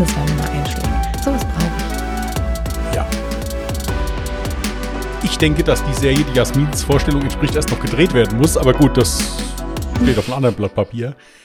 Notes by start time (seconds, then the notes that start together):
Already playing: B1 B3 D4 F#4 A4 D5
0.08 A5, snare, closed hi-hat
0.19 B3 D4 F#4 A4 C#5
0.27 snare, closed hi-hat
0.38 B3 D4 F#4 A4 E5 F#5, closed hi-hat
0.42 closed hi-hat
0.46 closed hi-hat
0.65 B3 D4 F#4 A4 F#5, kick, closed hi-hat
0.71 closed hi-hat
0.76 closed hi-hat
0.80 closed hi-hat
0.84 A1 A3 C#4 E4 G4 C#5 G5, kick, closed hi-hat
1.03 closed hi-hat
1.14 A3 C#4 E4 G4 B4 G5, kick, closed hi-hat
1.18 closed hi-hat
1.22 closed hi-hat
1.33 G5
1.41 A3 C#4 E4 G4 C#5, kick, closed hi-hat
1.60 G5, snare, closed hi-hat
1.71 A3 C#4 E4 G4 B4
1.79 snare, closed hi-hat
1.90 A3 C#4 E4 G4 E5 F#5, closed hi-hat
1.94 closed hi-hat
1.98 closed hi-hat
2.17 A3 C#4 E4 G4 F#5, closed hi-hat
2.22 closed hi-hat
2.28 closed hi-hat
2.32 C#5, closed hi-hat
2.36 A1 A3 C#4 E4 G4 E5, kick, closed hi-hat
2.55 closed hi-hat
2.66 A3 C#4 E4 G4 B4 E5, kick, closed hi-hat
2.70 closed hi-hat
2.74 closed hi-hat
2.85 E5
2.93 C#4 C#5, kick, closed hi-hat
3.12 C#5, snare, closed hi-hat
3.23 A3 C#4 E4 G4 B4
3.31 snare, closed hi-hat
3.42 A3 C#4 E4 G4 C#5 E5, kick, closed hi-hat
3.46 closed hi-hat
3.50 closed hi-hat
3.69 A3 C#4 E4 G4 F#5, kick, closed hi-hat
3.75 closed hi-hat
3.80 closed hi-hat
3.84 G3 D4, closed hi-hat
3.88 G1 B3 D4 F#4 G4 B4 D5, kick, closed hi-hat, downlifter
4.07 closed hi-hat
4.16 G3 B3 D4 F#4 G4 B4, kick
4.26 closed hi-hat
4.45 B3 D4 F#4 G4 D5, kick, closed hi-hat
4.50 closed hi-hat
4.64 snare, closed hi-hat
4.75 B3 D4 F#4 G4 B4
4.83 snare, closed hi-hat
4.92 G3 B3 D4 F#4 G4 B4 E5
5.02 closed hi-hat
5.21 B3 D4 F#4 G4 F#5, closed hi-hat
5.26 closed hi-hat
5.39 G1 G3 B3 D4 F#4 G4 B4 D5, kick, closed hi-hat
5.59 closed hi-hat
5.68 G3 B3 D4 F#4 G4 B4
5.72 B4
5.78 closed hi-hat
5.97 B3 D4 F#4 G4 D5, kick, closed hi-hat
6.02 closed hi-hat
6.16 snare, closed hi-hat
6.26 B3 D4 F#4 G4 B4
6.35 snare, closed hi-hat
6.45 B3 D4 F#4 G4 E5
6.54 closed hi-hat
6.73 B3 D4 F#4 F#5, kick, closed hi-hat
6.78 closed hi-hat
6.91 F#1 F#3 B3 C#4 E4 F#4 B4 C#5, kick, closed hi-hat
7.11 closed hi-hat
7.20 F#3 B3 C#4 E4 F#4 B4, kick
7.30 closed hi-hat
7.49 C#4 F#4 C#5, kick, closed hi-hat
7.54 closed hi-hat
7.68 snare, closed hi-hat
7.78 B3 C#4 E4 F#4 B4
7.87 snare, closed hi-hat
7.95 F#3 B3 C#4 E4 F#4 E5
7.99 B4
8.06 closed hi-hat
8.25 B3 C#4 E4 F#4 F#5, closed hi-hat
8.30 closed hi-hat
8.43 F#1 F#3 C#4 E4 F#4 B4 C#5, kick, closed hi-hat
8.63 closed hi-hat
8.71 F#3 B3 C#4 E4 F#4 B4
8.82 closed hi-hat
9.00 C#4 F#4 C#5, kick, closed hi-hat
9.06 closed hi-hat
9.20 snare, closed hi-hat
9.30 B3 C#4 E4 F#4 B4
9.39 snare, closed hi-hat
9.57 B3 C#4 E4 F#4 E5, closed hi-hat
9.77 kick, closed hi-hat
9.82 closed hi-hat
9.87 B3 C#4 E4 F#4 F#5
9.93 B1 B3 D4 F#4 A4 D5, kick, floor tom
9.97 A4 D5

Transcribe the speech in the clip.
ist, wenn man mal einschläft. Sowas brauche ich. Ja. Ich denke, dass die Serie, die Jasmins Vorstellung entspricht, erst noch gedreht werden muss, aber gut, das steht auf einem anderen Blatt Papier.